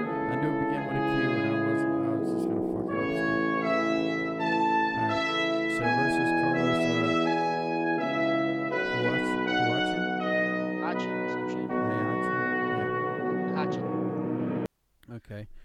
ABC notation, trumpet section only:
X:1
M:4/4
L:1/8
Q:1/4=82
K:Bmix
V:1 name="Trumpet section"
A2 G4- G z | c2 e2 a2 e2 | g2 (3e e e g2 e2 | B2 f2 d2 B2 |
F6- F z |]